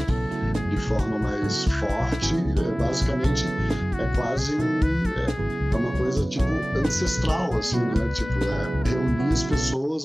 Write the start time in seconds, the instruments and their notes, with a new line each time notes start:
Already playing: muted trumpet E4
0.07 fingered electric bass B1, tine electric piano C#3 F#3 B3 E4 A4, muted trumpet A4, kick, crash
0.29 tine electric piano C#3 F#3 A3 B3 E4, muted fingered electric bass stroke, snare, closed hi-hat
0.42 fingered electric bass A1
0.54 muted trumpet G#4, snare, closed hi-hat
0.65 fingered electric bass F#2
0.76 kick, snare, closed hi-hat
0.87 fingered electric bass B1
0.99 muted trumpet F#4, kick, closed hi-hat
1.10 muted fingered electric bass stroke
1.21 fingered electric bass B1, closed hi-hat
1.33 muted fingered electric bass stroke
1.41 fingered electric bass G#2, tine electric piano C#3 F#3 B3 E4 A4, closed hi-hat
1.67 fingered electric bass C#2, muted trumpet E4, kick, closed hi-hat
1.89 muted fingered electric bass stroke, kick, closed hi-hat
2.00 fingered electric bass B1
2.11 snare, closed hi-hat
2.21 fingered electric bass G#1, tine electric piano C#3 F#3 B3 E4 G#4
2.34 closed hi-hat
2.45 fingered electric bass C#2
2.55 tine electric piano C#3 F#3 B3 E4 G#4, muted trumpet E4, kick, closed hi-hat
2.68 muted fingered electric bass stroke
2.78 fingered electric bass C#2, closed hi-hat
2.90 tine electric piano C#3 F#3 B3 E4 G#4, muted fingered electric bass stroke
3.02 fingered electric bass A#1, kick, closed hi-hat
3.23 fingered electric bass B1, tine electric piano C#3 F#3 B3 E4 A4, muted trumpet A4, kick, closed hi-hat
3.45 tine electric piano C#3 F#3 B3 E4 F#4, muted fingered electric bass stroke, closed hi-hat
3.58 fingered electric bass A1
3.69 muted trumpet G#4, snare, closed hi-hat
3.81 fingered electric bass F#2
3.92 muted trumpet F#4, kick, closed hi-hat
4.02 fingered electric bass B1
4.14 kick, closed hi-hat
4.26 muted fingered electric bass stroke
4.36 fingered electric bass B1, muted trumpet G#4, closed hi-hat
4.57 fingered electric bass B2, tine electric piano C#3 F#3 B3 E4 A4, muted trumpet A4, snare, closed hi-hat
4.81 fingered electric bass C#2, muted trumpet B4, kick, closed hi-hat
5.04 muted trumpet A4, muted fingered electric bass stroke, kick, closed hi-hat
5.16 fingered electric bass B1
5.27 muted trumpet G#4, snare, closed hi-hat
5.37 fingered electric bass G#1, tine electric piano C#3 F#3 B3 E4 G#4
5.50 closed hi-hat
5.60 fingered electric bass C#2
5.71 tine electric piano C#3 F#3 B3 E4 G#4, muted trumpet C#5, kick, snare, closed hi-hat
5.84 muted fingered electric bass stroke
5.93 fingered electric bass C#2, snare, closed hi-hat
6.04 tine electric piano C#3 F#3 B3 E4 B4
6.17 fingered electric bass F#2, kick, snare, closed hi-hat
6.36 fingered electric bass B1, ambient pad B2, tine electric piano C#3 F#3 B3 E4 A4, muted trumpet D5, kick, closed hi-hat
6.61 tine electric piano C#3 F#3 B3 E4 A4, muted fingered electric bass stroke, closed hi-hat
6.72 fingered electric bass A1
6.84 muted trumpet B4, snare, closed hi-hat
6.95 fingered electric bass F#2
7.06 muted fingered electric bass stroke, kick, closed hi-hat
7.17 fingered electric bass B1
7.29 muted trumpet A4, kick, closed hi-hat
7.39 muted fingered electric bass stroke
7.50 fingered electric bass B1, muted trumpet G#4, closed hi-hat
7.71 fingered electric bass B2, tine electric piano C#3 F#3 B3 E4 B4, muted trumpet F#4, closed hi-hat
7.94 fingered electric bass C#2, ambient pad B3, muted trumpet B4, kick, closed hi-hat
8.18 muted fingered electric bass stroke, kick, closed hi-hat
8.30 fingered electric bass B1
8.40 snare, closed hi-hat
8.50 fingered electric bass G#1, tine electric piano C#3 F#3 B3 E4 G#4
8.63 closed hi-hat
8.73 fingered electric bass C#2
8.83 tine electric piano C#3 F#3 B3 E4 G#4, muted trumpet E4, kick, snare, closed hi-hat
8.96 muted fingered electric bass stroke
9.07 fingered electric bass C#2, closed hi-hat
9.18 tine electric piano C#3 F#3 B3 E4 F#4
9.31 fingered electric bass A#1, kick, closed hi-hat
9.51 fingered electric bass B1, tine electric piano C#3 F#3 B3 E4 A4, muted trumpet A4, kick, closed hi-hat